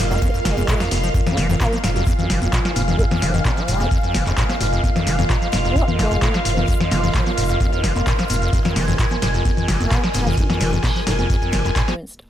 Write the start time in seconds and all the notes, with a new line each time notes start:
Already playing: F4 A#4 D#5 F5 G5
0.00 F1
0.11 F2, snare, shaker
0.22 F2, kick, closed hi-hat, ride, high conga, shaker
0.34 F2, shaker
0.45 F1 D#3, kick, snare, closed hi-hat, open hi-hat, ride, shaker
0.57 F2, high conga, shaker
0.68 A#2, kick, clap, closed hi-hat, ride, shaker
0.80 F2, snare, closed hi-hat, shaker
0.91 F1 F2, snare, closed hi-hat, open hi-hat, ride, high conga, shaker
1.04 F3, shaker
1.14 F2 F4 F5, kick, closed hi-hat, shaker
1.26 F2, snare, closed hi-hat, low conga, shaker
1.31 G#5
1.37 F1 F3, snare, closed hi-hat, open hi-hat, high conga, shaker
1.49 F2 D#5, snare, low conga, shaker
1.57 A#4, kick, snare, clap
1.61 A#2, closed hi-hat, shaker
1.73 F3, high conga, shaker
1.83 F1 G#2, snare, closed hi-hat, open hi-hat, shaker
1.96 F2, snare, shaker
2.07 F2, kick, closed hi-hat, high conga, shaker
2.19 F2, low conga, shaker
2.30 F1 F3, kick, snare, closed hi-hat, open hi-hat, shaker
2.42 F2, high conga, shaker
2.52 A#2, kick, snare, clap, closed hi-hat, shaker
2.65 F3, snare, shaker
2.76 F1 G#2, closed hi-hat, open hi-hat, high conga, shaker
2.88 F2, snare, low conga, shaker
2.99 F2, kick, closed hi-hat, shaker
3.10 F2, snare, high conga, low conga, shaker
3.22 F1 F3, snare, closed hi-hat, open hi-hat, shaker
3.34 F2, snare, low conga, shaker
3.45 A#2, kick, snare, clap, closed hi-hat, high conga, shaker
3.57 F3, snare, shaker
3.68 F1 G#2, closed hi-hat, open hi-hat, shaker
3.80 F2, snare, high conga, shaker
3.91 F2, kick, closed hi-hat, shaker
4.03 F2, shaker
4.14 F1 F3, kick, snare, closed hi-hat, open hi-hat, high conga, shaker
4.26 F2, clap, shaker
4.37 A#2, kick, snare, clap, closed hi-hat, shaker
4.49 F3, snare, closed hi-hat, high conga, shaker
4.61 F1 G#2, snare, closed hi-hat, open hi-hat, shaker
4.73 F2, shaker
4.84 F2, kick, closed hi-hat, high conga, shaker
4.96 F2, snare, closed hi-hat, low conga, shaker
5.00 C6
5.07 F1 F3, snare, closed hi-hat, open hi-hat, shaker
5.19 F2, snare, high conga, low conga, shaker
5.30 A#2, kick, snare, clap, closed hi-hat, shaker
5.42 F3, shaker
5.52 F1 G#2, snare, closed hi-hat, open hi-hat, high conga, shaker
5.65 F2, snare, shaker
5.76 F2, kick, closed hi-hat, shaker
5.88 F2, high conga, low conga, shaker
5.99 F1 F3, kick, snare, closed hi-hat, open hi-hat, shaker
6.11 F2, shaker
6.22 A#2, kick, snare, clap, closed hi-hat, high conga, shaker
6.34 F3, snare, shaker
6.45 F1 G#2, closed hi-hat, open hi-hat, shaker
6.57 F2, snare, high conga, low conga, shaker
6.68 F2, kick, closed hi-hat, shaker
6.80 F2, snare, low conga, shaker
6.91 F1 F3, snare, closed hi-hat, open hi-hat, high conga, shaker
7.03 F2, snare, low conga, shaker
7.14 A#2, kick, snare, clap, closed hi-hat, shaker
7.26 F3, snare, high conga, shaker
7.37 F1 G#2, closed hi-hat, open hi-hat, shaker
7.49 F2, snare, shaker
7.60 F2, kick, closed hi-hat, high conga, shaker
7.73 F2, shaker
7.84 F1 F3, kick, snare, closed hi-hat, open hi-hat, shaker
7.96 F2, clap, high conga, shaker
8.07 A#2, kick, snare, clap, closed hi-hat, shaker
8.19 F3, snare, closed hi-hat, shaker
8.30 F1 G#2, closed hi-hat, open hi-hat, high conga, shaker
8.42 F2, shaker
8.53 F2 G#5, kick, closed hi-hat, ride, shaker
8.65 F2, snare, closed hi-hat, low conga, shaker
8.69 G#5
8.76 F1 F3, snare, closed hi-hat, open hi-hat, ride, high conga, shaker
8.88 F2, snare, low conga, shaker
8.99 A#2, kick, snare, clap, closed hi-hat, ride, shaker
9.11 F3, high conga, shaker
9.22 F1 G#2, snare, closed hi-hat, open hi-hat, ride, shaker
9.34 F2, snare, shaker
9.45 F2, kick, closed hi-hat, ride, high conga, shaker
9.57 F2, low conga, shaker
9.68 F1 F3, kick, snare, closed hi-hat, open hi-hat, ride, shaker
9.80 F2, high conga, shaker
9.91 A#2, kick, snare, clap, closed hi-hat, ride, shaker
10.03 F3, snare, shaker
10.14 F1 G#2, closed hi-hat, open hi-hat, ride, high conga, shaker
10.26 F2, snare, low conga, shaker
10.37 F2, kick, closed hi-hat, ride, shaker
10.50 F2, snare, high conga, low conga, shaker
10.60 F1 F3, snare, closed hi-hat, open hi-hat, ride, shaker
10.73 F2, snare, low conga, shaker
10.83 A#2, kick, snare, clap, closed hi-hat, ride, high conga, shaker
10.96 F3, snare, shaker
11.07 F1 G#2, snare, closed hi-hat, open hi-hat, ride, shaker
11.19 F2, snare, high conga, shaker
11.30 F2, kick, closed hi-hat, ride, shaker
11.42 F2, shaker
11.52 F1 F3, kick, snare, closed hi-hat, open hi-hat, ride, high conga, shaker
11.65 F2, clap, shaker
11.76 A#2, kick, snare, clap, closed hi-hat, ride, shaker
11.88 F3, snare, closed hi-hat, high conga, shaker